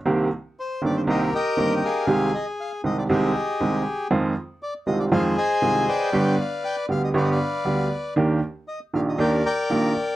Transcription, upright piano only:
X:1
M:4/4
L:1/8
Q:1/4=118
K:Cm
V:1 name="Upright piano" clef=bass
[C,,C,E,B,CG] z2 [G,,,G,,E,B,CG] [C,,C,E,B,CG] z [G,,,G,,E,B,CG] z | [C,,C,E,A,CG] z2 [C,,C,E,A,CG] [C,,C,E,A,CG] z [C,,C,E,A,CG] z | [F,,E,F,A,CF] z2 [C,,C,E,A,CF] [F,,E,F,A,CF] z [C,,C,E,A,CF] z | [G,,,G,,D,G,=B,G] z2 [D,,D,G,B,G] [G,,,G,,D,G,B,G] z [D,,D,G,B,G] z |
[E,,E,B,DG] z2 [B,,,B,,E,B,DG] [E,,E,B,DG] z [B,,,B,,E,B,DG] z |]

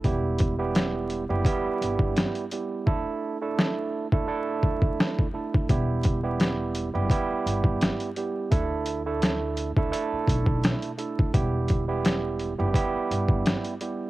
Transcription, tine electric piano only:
X:1
M:4/4
L:1/16
Q:"Swing 16ths" 1/4=85
K:Edor
V:1 name="Tine electric piano"
[G,B,EG]3 [G,B,EG]4 [G,B,EG] [G,B,EG]6 [G,B,EG]2 | [A,DEA]3 [A,DEA]4 [A,DEA] [A,DEA]6 [A,DEA]2 | [G,B,EG]3 [G,B,EG]4 [G,B,EG] [G,B,EG]6 [G,B,EG]2 | [A,DEA]3 [A,DEA]4 [A,DEA] [A,DEA]6 [A,DEA]2 |
[G,B,EG]3 [G,B,EG]4 [G,B,EG] [G,B,EG]6 [G,B,EG]2 |]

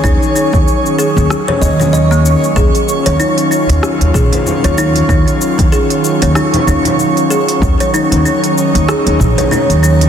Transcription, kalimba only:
X:1
M:4/4
L:1/16
Q:"Swing 16ths" 1/4=95
K:Ebm
V:1 name="Kalimba"
E2 E4 A3 d e d e B, z2 | A3 d E2 E4 A3 d E2 | E4 A3 d E2 E4 A2- | A d E2 E4 A3 d E2 E2 |]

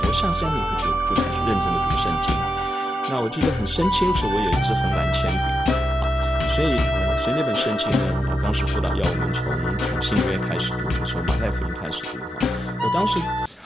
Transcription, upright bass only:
X:1
M:12/8
L:1/8
Q:3/8=53
K:Em
V:1 name="Upright bass" clef=bass
E,,,3 E,,,3 E,,, z2 E,,,3 | C,,3 C,,3 C,, z2 C,,3 | B,,,3 B,,,3 B,,, z2 B,,,3 |]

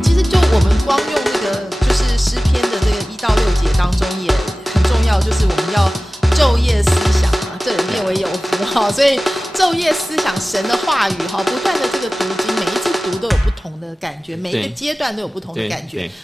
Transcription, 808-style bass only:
X:1
M:4/4
L:1/16
Q:1/4=163
K:C#m
V:1 name="808-style bass" clef=bass
z3 C,,4- C,, z8 | z3 F,,,6- F,,, C,, z3 A,,, z | z3 F,,,4- F,,, F,,,2 A,,, z3 F,,, z | z3 C,,6- C,, G,,, z3 E,, z |
z3 C,,4- C,, C,,2 E,, z C,,2 G,,, z | z16 | z16 | z16 |
z16 | F,,,2 z12 z2 |]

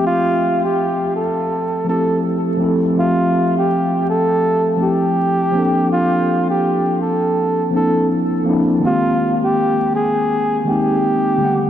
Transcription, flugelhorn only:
X:1
M:4/4
L:1/16
Q:"Swing 16ths" 1/4=82
K:F
V:1 name="Flugelhorn"
F3 G3 A4 A2 z4 | F3 G3 A4 G6 | F3 G3 A4 A2 z4 | F3 G3 _A4 G6 |]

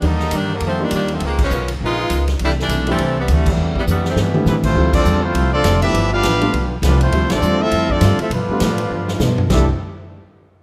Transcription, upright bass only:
X:1
M:4/4
L:1/8
Q:"Swing" 1/4=203
K:C
V:1 name="Upright bass" clef=bass
_E,,2 G,,2 F,,2 E,,2 | _D,,2 _C,,2 _B,,,2 D,,2 | C,,2 B,,,2 C,,2 D,,2 | E,,2 F,,2 G,,2 A,,2 |
D,,2 E,,2 C,,2 F,,,2 | G,,,2 A,,,2 B,,,2 C,,2 | (3D,, C,, A,,, E,,2 F,,2 G,, z | B,, z A,,2 G,,2 B,,2 |
C,, z6 z |]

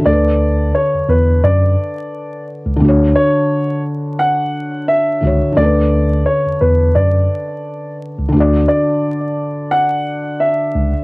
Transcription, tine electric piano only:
X:1
M:4/4
L:1/16
Q:"Swing 16ths" 1/4=87
K:D
V:1 name="Tine electric piano" clef=bass
D,,4 z E,, E,,2 F,,2 z4 z C,, | D,,2 z12 C,, z | D,,4 z E,, E,,2 F,,2 z4 z C,, | D,,2 z12 C,, z |]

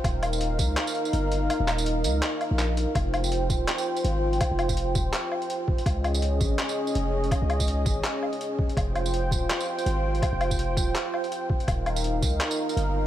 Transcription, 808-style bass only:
X:1
M:4/4
L:1/16
Q:"Swing 16ths" 1/4=165
K:Fm
V:1 name="808-style bass" clef=bass
E,,,6 D,,2 z4 G,,,4 | z E,,,4- E,,, D,,2 z3 B,,,4 z | F,,,6 E,,,2 z4 A,,,4 | z F,,,4- F,,, E,,,2 z8 |
D,,6 A,,,2 z4 F,,,4 | z D,,4- D,, A,,,2 z8 | F,,,6 E,,,2 z4 A,,,4 | z F,,,4- F,,, E,,,2 z8 |
E,,,6 D,,2 z4 G,,,4 |]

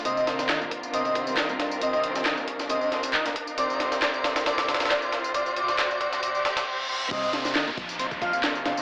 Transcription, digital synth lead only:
X:1
M:4/4
L:1/16
Q:"Swing 16ths" 1/4=136
K:Cm
V:1 name="Digital synth lead"
e e z6 e e z6 | e e z6 e e z6 | d d z2 d d z2 d d z2 d d z2 | d d d d d d d d d d d d z4 |
e e z8 f z4 z |]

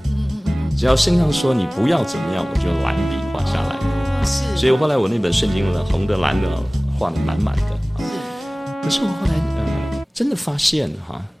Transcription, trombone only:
X:1
M:4/4
L:1/8
Q:"Swing 16ths" 1/4=72
K:C#m
V:1 name="Trombone"
z2 G, B, C2 E2 | C C2 B, A,3 z | z2 G, B, C2 E2 |]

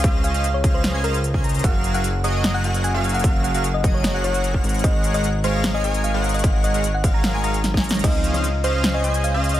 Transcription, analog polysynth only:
X:1
M:4/4
L:1/16
Q:1/4=150
K:Db
V:1 name="Analog polysynth"
[DAcef]3 [DAcef] z2 [DAcef]3 [DAcea] [DAcef] z2 [DAcea] [DAceb]2 | [G,GABf]3 [G,GABf] z2 [G,GABe]3 [G,GABg] [G,GABg]3 [G,GABf]3 | [G,GABf]3 [G,GABf] z2 [G,GABe]3 [G,GABg] [G,GABg]3 [A,ABdg]3 | [A,ABdg]3 [A,ABdg] z2 [A,ABdf]3 [A,ABda] [A,ABda]3 [A,ABdg]3 |
[A,ABdg]3 [A,ABdg] z2 [A,ABdf]3 [A,ABda] [A,ABdf] z2 [A,ABda] [A,ABdb]2 | [DAcef]3 [DAcef] z2 [DAcef]3 [DAcea] [DAcea]3 [DAcef]3 |]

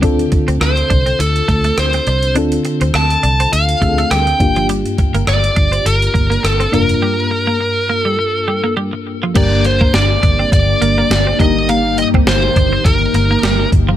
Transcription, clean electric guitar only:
X:1
M:4/4
L:1/16
Q:"Swing 16ths" 1/4=103
K:Gm
V:1 name="Clean electric guitar"
D z2 C z2 D C z2 A, A, z C D z | D z2 C z2 D C z2 A, A, G, z2 F, | G, z2 B, z2 D C z2 B, B, z C D z | G, z2 B, z2 B, G, z2 G, B, G, z2 F, |
G, z2 B, z2 D C z2 B, B, z C D z | B, z2 C z2 D C z2 B, B, G, z2 F, |]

